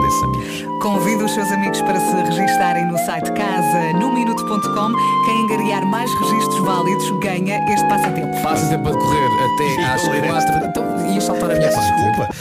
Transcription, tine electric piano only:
Already playing: E3 A3 D4 G4 C5
0.93 E3 A3 D4 G4 C5
1.65 E3 A3 D4 G4 A4
2.07 F3 A#3 D#4 G#4 C5
3.21 F3 A#3 D#4 G#4 C#5
3.93 F3 A#3 D#4 G#4 C5
4.63 D3 G3 C4 F4 A#4
5.49 D3 G3 C4 F4 G4
6.21 D3 G3 C4 F4 A4
6.63 D#3 G#3 C#4 F#4 B4
7.76 D#3 G#3 C#4 F#4 B4
8.49 D#3 G#3 C#4 F#4 A#4
8.90 E3 A3 D4 G4 C5
10.03 E3 A3 D4 G4 C5
10.75 E3 A3 D4 G4 B4
11.16 F3 A#3 D#4 G#4 C5

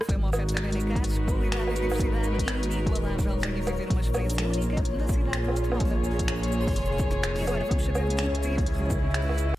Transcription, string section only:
0.09 G#3
0.25 F#4
0.34 D#4
0.38 A#4
0.74 B4
3.90 A#2
4.26 F4
4.35 A#3
4.95 G#4
5.62 C#5
7.71 C#3
7.85 C#4
8.13 E4
8.39 D#5
9.25 B4

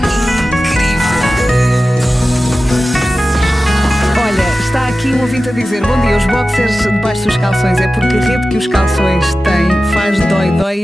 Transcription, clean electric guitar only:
0.03 G#4
0.28 B4
0.53 C#5
0.76 B4
1.00 B4
1.23 C#5
1.49 D#5
2.95 F#4
3.18 G#4
3.43 A4
3.66 G#4
3.91 G#4
4.15 A4
4.39 B4
5.84 C#5
6.06 E5
6.29 F#5
6.54 E5
6.79 E5
7.29 D#5
7.53 F#5
7.78 G#5
8.02 F#5
8.26 F#5
8.74 G#4
8.98 B4
9.22 C#5
9.46 C#5
9.70 D#5
9.93 E5

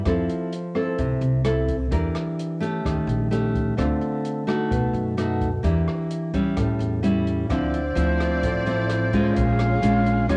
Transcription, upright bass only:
0.05 F2
0.99 C2
1.21 C2
1.92 E2
2.86 D#2
3.07 A#1
3.78 D2
4.71 B1
4.93 F#2
5.64 E2
6.57 A1
6.79 E2
7.50 D2
7.96 D2
8.43 A1
9.37 A#1
9.82 A#1
10.29 D#2

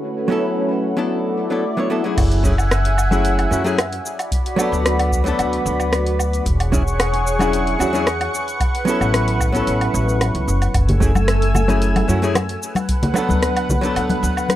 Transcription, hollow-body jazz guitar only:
0.28 F#3 B3 C#4 E4
0.32 A4
0.97 F#3 B3 D4 E4 A4
1.50 F#3 B3 D4 E4 A4
1.77 F#3 B3 D4 E4 C#5
1.90 F#3 B3 D4 E4 A4
2.04 F#3 A3 C#4 E4 G#4
2.43 F#3 A3 C#4 E4 G#4
3.11 F#3 A3 C#4 E4 G#4
3.51 F#3 A3 C#4 E4 F#4
3.64 F#3 A3 C#4 E4 G#4
4.56 F#3 A3 B3 D4
4.60 A4
5.24 F#3 A3 B3 D4
5.28 A4
6.72 F#3 C#4 D4 E4 G#4
7.39 F#3 C#4 D4 E4 G#4
7.79 F#3 C#4 D4 E4 F#4
7.93 F#3 C#4 D4 E4 G#4
8.85 F#3 B3 C#4 E4
8.89 A4
9.52 F#3 B3 C#4 E4
9.57 A4
11.00 F#3 A3 C#4 E4 G#4
11.68 F#3 A3 C#4 E4 G#4
12.08 F#3 A3 C#4 E4 F#4
12.22 F#3 A3 C#4 E4 G#4
13.14 F#3 A3 B3 D4
13.18 A4
13.81 F#3 A3 B3 D4
13.85 A4

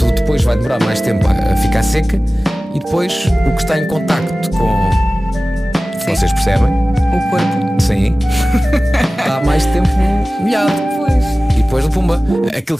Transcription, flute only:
0.01 E5
0.43 C5
0.64 D5
0.83 E5
1.25 G5
3.29 F5
3.71 D5
3.93 E5
4.10 F5
4.53 A5
5.34 D5
5.76 E5
6.17 G5
6.93 F#5
6.99 G5
8.23 F#5
8.64 D5
9.04 E5
9.47 G5

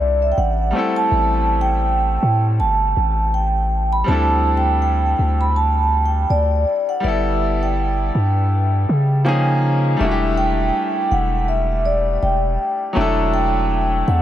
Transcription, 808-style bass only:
Already playing: C2
0.38 A1
1.12 A1
2.23 A2
2.60 G1
2.97 A1
4.08 D2
5.19 D2
6.30 D2
7.04 G1
8.15 G2
8.89 C#3
10.00 E1
11.11 E1
12.23 E1
12.97 E1
14.08 E2

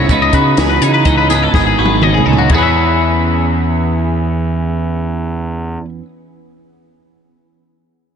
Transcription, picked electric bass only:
0.09 C#2
0.33 C#3
0.58 C#2
0.82 C#3
1.05 C#2
1.54 G#1
1.79 G#1
2.27 C#2
2.50 E2

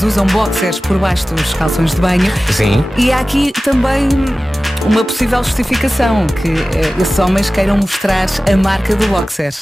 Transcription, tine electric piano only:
0.45 A#3 D4 F4 A4
0.56 A#3 D4 F4 A4
1.65 A#3 D4 F4 A4
1.92 C4 E4 G4 A4
2.63 C4 E4 G4 A4
2.73 C4 E4 G4 A4
4.10 C4 D4 F4 A4
4.81 C4 D4 F4 A4
4.92 C4 D4 F4 A4
6.02 C4 D4 F4 A4
6.29 C4 D#4 F4 A4
7.00 C4 D#4 F4 A4
7.11 C4 D#4 F4 A4
8.47 A#3 D4 F4 A4
9.18 A#3 D4 F4 A4

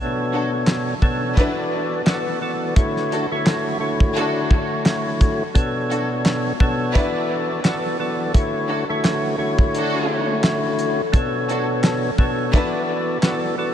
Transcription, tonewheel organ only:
Already playing: B2 B3 D4 A4 C#5
1.02 B2 B3 D4 A4 C#5
1.37 E3 B3 F#4 A4 D5
2.06 E3 B3 F#4 A4 D5
2.42 E3 B3 F#4 A4 D5
2.76 D3 A3 E4 F#4 C#5
3.31 D3 A3 E4 F#4 C#5
3.80 D3 A3 E4 F#4 C#5
5.54 B2 B3 D4 A4 C#5
6.60 B2 B3 D4 A4 C#5
6.95 E3 B3 F#4 A4 D5
7.64 E3 B3 F#4 A4 D5
8.00 E3 B3 F#4 A4 D5
8.33 D3 A3 E4 F#4 C#5
8.89 D3 A3 E4 F#4 C#5
9.38 D3 A3 E4 F#4 C#5
11.12 B2 B3 D4 A4 C#5
12.18 B2 B3 D4 A4 C#5
12.53 E3 B3 F#4 A4 D5
13.23 E3 B3 F#4 A4 D5
13.58 E3 B3 F#4 A4 D5

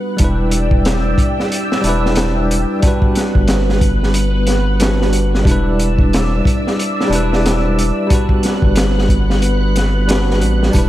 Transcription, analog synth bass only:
0.20 E1
1.84 E1
3.36 G1
5.45 E1
7.10 E1
8.62 G1
10.41 A1
10.74 E1

